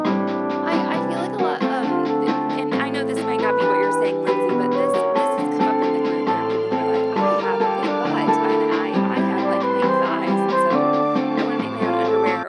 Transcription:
Already playing: muted trumpet D#4
0.05 upright bass A1, nylon-string guitar A2 G3 C4 E4, kick, cross-stick, snare
0.10 muted trumpet D4
0.27 snare
0.49 snare
0.72 nylon-string guitar G3 C4 E4, kick, cross-stick, snare
0.94 upright bass C2, nylon-string guitar E3, kick, snare
1.16 snare
1.38 upright bass D#2, nylon-string guitar A#3 C#4 F#4, snare
1.60 nylon-string guitar A3 C4 F4, kick, cross-stick, snare
1.82 upright bass D2, nylon-string guitar D3, kick, snare
1.88 muted trumpet F4
2.05 muted trumpet A4, snare
2.27 nylon-string guitar A3 C4 F4, cross-stick, snare
2.49 kick, snare
2.71 upright bass A1, nylon-string guitar A2 A3 C4 F4, kick, cross-stick, snare
2.94 snare
3.16 snare
3.21 muted trumpet A4
3.38 muted trumpet B4, kick, snare
3.60 upright bass E2, nylon-string guitar E3 D4 G4 B4, kick, cross-stick, snare
3.82 snare
4.04 snare
4.27 nylon-string guitar D4 G4 B4, kick, cross-stick, snare
4.49 upright bass E2, nylon-string guitar B2, kick, snare
4.54 muted trumpet B4
4.71 muted trumpet C#5, snare
4.93 upright bass D#2, nylon-string guitar C#4 F#4 A#4, snare
5.14 nylon-string guitar C4 F4 A4, kick, cross-stick, snare
5.37 upright bass D2, nylon-string guitar D3, string section D5 A5 C6 F6, kick, snare
5.59 nylon-string guitar C4 F4 A4, snare
5.82 cross-stick, snare
6.04 kick, snare
6.26 upright bass A1, nylon-string guitar A2 C4 F4 A4, kick, cross-stick, snare
6.50 snare
6.71 nylon-string guitar C4 F4 A4, snare
6.94 kick, snare
7.15 upright bass G1, nylon-string guitar G3 A#3 F4 A4, string section G5 D6, kick, cross-stick, snare
7.21 muted trumpet D5
7.38 muted trumpet A#4, snare
7.60 nylon-string guitar A#3 F4 A4, snare
7.66 muted trumpet G4
7.83 muted trumpet D4, kick, cross-stick, snare
8.04 upright bass D2, nylon-string guitar D3, kick, snare
8.10 muted trumpet E4
8.27 nylon-string guitar A#3 A4, snare
8.49 snare
8.71 kick, cross-stick, snare
8.93 upright bass A1, nylon-string guitar A2 G3 C4 E4, string section E5 C6, kick, snare
9.15 nylon-string guitar G3 C4 E4, snare
9.38 cross-stick, snare
9.43 muted trumpet D5
9.60 muted trumpet B4, kick, snare
9.82 upright bass E2, nylon-string guitar E3 G3 C4 E4, kick, cross-stick, snare
9.87 muted trumpet C5
10.04 muted trumpet E4, snare
10.26 nylon-string guitar G3 C4 E4, snare
10.31 muted trumpet G4
10.48 muted trumpet C5, kick, snare
10.69 upright bass D2, nylon-string guitar D3 A3 C4 F4, string section C5 F5 A5 D6, kick, cross-stick, snare
10.75 muted trumpet D5
10.93 snare
11.15 nylon-string guitar A3 C4 F4, snare
11.37 kick, cross-stick, snare
11.59 upright bass A1, nylon-string guitar A2, kick, snare
11.80 nylon-string guitar A3 C4 F4, muted trumpet F4, snare
12.04 snare
12.08 muted trumpet A4
12.26 kick, cross-stick, snare

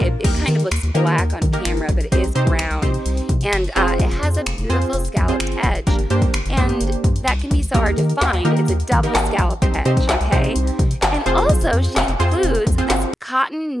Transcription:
0.01 analog synth bass A#2, kick
0.24 analog synth bass D#2, analog polysynth A#3 D#4 G4 A#4, kick, closed hi-hat, crash
0.36 analog synth bass D#2, closed hi-hat
0.48 analog synth bass D#3, closed hi-hat
0.60 closed hi-hat
0.71 analog synth bass D#2, finger snap, closed hi-hat
0.83 analog synth bass D#2, closed hi-hat
0.94 analog synth bass D#3, analog polysynth A#3 D#4 G4 A#4, closed hi-hat
1.07 closed hi-hat
1.18 analog synth bass D#2, closed hi-hat
1.30 closed hi-hat
1.42 analog synth bass D#3, kick, closed hi-hat
1.53 analog polysynth A#3 D#4 G4 A#4, closed hi-hat
1.65 analog synth bass G#1, finger snap, closed hi-hat
1.77 closed hi-hat
1.89 analog synth bass A#1, kick, closed hi-hat
2.01 closed hi-hat
2.12 analog synth bass C2, analog polysynth C4 D#4 G4 C5, kick, closed hi-hat
2.24 analog synth bass C2, closed hi-hat
2.35 analog synth bass C3, analog polysynth C4 D#4 G4 C5, closed hi-hat
2.47 kick, closed hi-hat
2.59 analog synth bass C2, finger snap, closed hi-hat
2.71 analog synth bass C2, closed hi-hat
2.82 analog synth bass C3, analog polysynth C4 D#4 G4 C5, kick, closed hi-hat
2.94 closed hi-hat
3.06 analog synth bass C2, closed hi-hat
3.17 closed hi-hat
3.29 analog synth bass C3, kick, closed hi-hat
3.41 closed hi-hat
3.53 analog synth bass G1, finger snap, closed hi-hat
3.64 closed hi-hat
3.76 analog synth bass F1, analog polysynth C4 F4 G#4 C5, closed hi-hat
3.88 closed hi-hat
3.99 kick, closed hi-hat
4.11 analog synth bass F1, closed hi-hat
4.23 analog synth bass F2, closed hi-hat
4.34 closed hi-hat
4.46 analog synth bass F1, finger snap, closed hi-hat
4.58 analog synth bass F1, closed hi-hat
4.69 analog synth bass F2, analog polysynth C4 F4 G#4 C5, closed hi-hat
4.82 closed hi-hat
4.93 analog synth bass F1, closed hi-hat
5.05 closed hi-hat
5.17 analog synth bass F2, kick, closed hi-hat
5.28 analog polysynth C4 F4 G#4 C5, closed hi-hat
5.40 analog synth bass G1, finger snap, closed hi-hat
5.52 closed hi-hat
5.63 analog synth bass F1, kick, closed hi-hat
5.75 closed hi-hat
5.87 analog synth bass G1, analog polysynth A#3 D4 G4 A#4, kick, closed hi-hat
5.99 analog synth bass G1, closed hi-hat
6.10 analog synth bass G2, analog polysynth A#3 D4 G4 C5, closed hi-hat
6.22 kick, closed hi-hat
6.34 analog synth bass G1, finger snap, closed hi-hat
6.46 analog synth bass G1, closed hi-hat
6.57 analog synth bass G2, analog polysynth A#3 D4 G4 C5, kick, closed hi-hat
6.69 closed hi-hat
6.81 analog synth bass G1, closed hi-hat
6.92 closed hi-hat
7.04 analog synth bass G2, kick, closed hi-hat
7.16 closed hi-hat
7.28 analog synth bass C2, finger snap, closed hi-hat
7.39 closed hi-hat
7.51 analog synth bass D2, kick, closed hi-hat
7.63 closed hi-hat
7.74 analog synth bass D#2, analog polysynth A#3 D#4 G4 A#4, kick, closed hi-hat
7.86 analog synth bass D#2, closed hi-hat
7.98 analog synth bass D#3, closed hi-hat
8.10 closed hi-hat
8.21 analog synth bass D#2, snare, clap, closed hi-hat
8.33 analog synth bass D#2, closed hi-hat
8.45 analog synth bass D#3, analog polysynth A#3 D#4 G4 A#4, closed hi-hat
8.57 closed hi-hat
8.68 analog synth bass D#2, closed hi-hat
8.80 closed hi-hat
8.92 analog synth bass D#3, kick, closed hi-hat
9.03 analog polysynth A#3 D#4 G4 A#4, closed hi-hat
9.15 analog synth bass G#1, snare, clap, closed hi-hat
9.27 closed hi-hat
9.38 analog synth bass A#1, kick, closed hi-hat
9.50 closed hi-hat
9.62 analog synth bass C2, analog polysynth C4 D#4 G4 C5, kick, closed hi-hat
9.74 analog synth bass C2, closed hi-hat
9.85 analog synth bass C3, analog polysynth C4 D#4 G4 C5, closed hi-hat
9.97 kick, closed hi-hat
10.09 analog synth bass C2, snare, clap, closed hi-hat
10.21 analog synth bass C2, closed hi-hat
10.32 analog synth bass C3, analog polysynth C4 D#4 G4 C5, kick, closed hi-hat
10.44 closed hi-hat
10.56 analog synth bass C2, closed hi-hat
10.67 closed hi-hat
10.79 analog synth bass C3, kick, closed hi-hat
10.91 closed hi-hat
11.02 analog synth bass G1, snare, clap, closed hi-hat
11.14 closed hi-hat
11.26 analog synth bass F1, analog polysynth C4 F4 G#4 C5, closed hi-hat
11.38 closed hi-hat
11.49 kick, closed hi-hat
11.61 analog synth bass F1, closed hi-hat
11.73 analog synth bass F2, closed hi-hat
11.84 closed hi-hat
11.96 analog synth bass F1, snare, clap, closed hi-hat
12.08 analog synth bass F1, closed hi-hat
12.19 analog synth bass F2, analog polysynth C4 F4 G#4 C5, closed hi-hat
12.31 closed hi-hat
12.43 analog synth bass F1, closed hi-hat
12.55 closed hi-hat
12.67 analog synth bass F2, kick, closed hi-hat
12.78 analog polysynth C4 F4 G#4 C5, closed hi-hat
12.90 analog synth bass G1, snare, clap, closed hi-hat
13.02 closed hi-hat

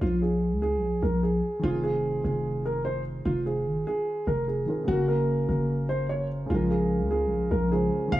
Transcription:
0.01 808-style bass A#1, grand piano F4
0.22 grand piano G#4
0.52 808-style bass C#2
0.62 grand piano G#4
0.77 808-style bass A#1
1.02 808-style bass A#1, grand piano A#4
1.23 grand piano G#4
1.59 grand piano D#3 C4
1.63 808-style bass F1, grand piano F4
1.68 grand piano G#4
1.84 grand piano G#4
2.24 808-style bass F1, grand piano G#4
2.65 grand piano A#4
2.85 grand piano C5
3.25 808-style bass F1, grand piano F4
3.46 grand piano G#4
3.66 808-style bass G#1
3.87 grand piano G#4
4.27 808-style bass F1, grand piano A#4
4.48 grand piano G#4
4.66 grand piano D#3 C4 F4
4.70 grand piano A#4
4.84 grand piano C#3 A#3
4.88 808-style bass F#1, grand piano F#4
4.92 grand piano A#4
5.08 grand piano A#4
5.49 808-style bass F#1, grand piano A#4
5.89 grand piano C5
6.09 grand piano C#5
6.46 808-style bass A#1, grand piano C#3 G#3 F4
6.52 grand piano F4 A#4
6.71 grand piano G#4
7.01 808-style bass C#2
7.11 grand piano G#4
7.26 808-style bass A#1
7.51 808-style bass A#1, grand piano A#4
7.70 grand piano C#3 G#3 F4 G#4
7.74 grand piano C5
8.08 grand piano D#3 C4
8.12 808-style bass F1, grand piano F4 F5
8.16 grand piano G#4

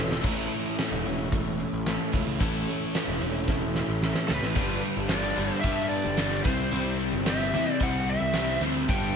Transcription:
Already playing: picked electric bass E1, overdriven electric guitar A2, tonewheel organ E3 A3 C#4 F4 A4, steel-string acoustic guitar E3 A3 C#4 E4
0.00 overdriven electric guitar E3
0.11 snare
0.22 picked electric bass A1, steel-string acoustic guitar A2, overdriven electric guitar A2 E3, tonewheel organ A3 C#4 E4 A4, kick, crash
0.26 steel-string acoustic guitar E3 A3 C#4 E4, overdriven electric guitar E3 A3 C#4 E4 A4
0.51 steel-string acoustic guitar A3 C#4 E4, closed hi-hat
0.79 steel-string acoustic guitar E3 A3 C#4 E4, snare, closed hi-hat, tambourine
0.91 picked electric bass E1
1.05 picked electric bass E1, steel-string acoustic guitar A3 C#4 E4, closed hi-hat
1.32 kick, closed hi-hat
1.58 steel-string acoustic guitar A3 C#4 E4, closed hi-hat
1.73 picked electric bass A1
1.86 steel-string acoustic guitar E3 A3 C#4 E4, snare, closed hi-hat, tambourine
2.12 picked electric bass C#2, overdriven electric guitar A2 E3 A3 C#4 E4 A4, kick, snare, closed hi-hat
2.27 picked electric bass C#2
2.39 picked electric bass A1, overdriven electric guitar A2 E3 A3 C#4 E4 A4, steel-string acoustic guitar A2 E3 A3 C#4 E4, kick, closed hi-hat
2.65 steel-string acoustic guitar A3 C#4 E4, closed hi-hat
2.94 steel-string acoustic guitar E3 A3 C#4 E4, snare, closed hi-hat, tambourine
3.08 picked electric bass E1
3.20 picked electric bass E1, steel-string acoustic guitar A3 C#4 E4, closed hi-hat
3.48 kick, snare
3.75 steel-string acoustic guitar A3 C#4 E4, snare
3.88 picked electric bass A1
4.02 steel-string acoustic guitar E3 A3 C#4 E4, snare
4.15 snare
4.27 picked electric bass C#2, overdriven electric guitar A2 E3 A3 C#4 E4 A4, lead electric guitar B4, snare
4.42 picked electric bass A1, snare
4.54 picked electric bass G1, overdriven electric guitar G2 D3 G3, steel-string acoustic guitar G2 D3 G3 B3 D4, tonewheel organ B3 D4 G4 B4, kick, crash
4.58 steel-string acoustic guitar G4
4.82 steel-string acoustic guitar G3 B3 D4 G4, closed hi-hat
4.97 picked electric bass G1
5.08 overdriven electric guitar G2 D3 G3, steel-string acoustic guitar G3 B3 D4, lead electric guitar D5, snare, closed hi-hat, tambourine
5.12 steel-string acoustic guitar G4
5.36 picked electric bass G1, overdriven electric guitar G2 D3 G3, steel-string acoustic guitar G3 B3 D4 G4, closed hi-hat
5.61 overdriven electric guitar G2 D3 G3, picked electric bass G2, steel-string acoustic guitar G2 D3, lead electric guitar E5, kick, closed hi-hat
5.65 steel-string acoustic guitar G3 B3 D4 G4
5.89 lead electric guitar D5, closed hi-hat
6.04 picked electric bass G1
6.17 overdriven electric guitar G2 D3 G3, steel-string acoustic guitar B3 D4 G4, snare, closed hi-hat, tambourine
6.44 picked electric bass C2, overdriven electric guitar C3 G3 C4, steel-string acoustic guitar C3 E3 G3 E4 G4, tonewheel organ C4 E4 G4 C5, lead electric guitar C5, kick, closed hi-hat
6.71 picked electric bass C2, overdriven electric guitar C3 G3 C4, closed hi-hat
6.99 steel-string acoustic guitar G3 E4 G4, closed hi-hat
7.12 picked electric bass G1
7.26 overdriven electric guitar C3 G3 C4, steel-string acoustic guitar E3 G3 E4 G4, lead electric guitar E5, snare, closed hi-hat, tambourine
7.53 picked electric bass E2, overdriven electric guitar C3 G3 C4, closed hi-hat
7.72 lead electric guitar D5
7.80 picked electric bass C2, overdriven electric guitar C3 G3 C4, steel-string acoustic guitar C3 E3 G3 E4 G4, lead electric guitar F#5, kick, closed hi-hat
8.07 lead electric guitar E5, closed hi-hat
8.21 picked electric bass C2
8.33 overdriven electric guitar C3 G3 C4, steel-string acoustic guitar E3 G3 E4 G4, snare, closed hi-hat, tambourine
8.61 picked electric bass D2, overdriven electric guitar C3 G3 C4, closed hi-hat
8.88 picked electric bass G1, overdriven electric guitar G2 D3 G3, steel-string acoustic guitar G2 D3 G3 B3 D4 G4, tonewheel organ B3 D4 G4 B4, lead electric guitar G5, kick, closed hi-hat

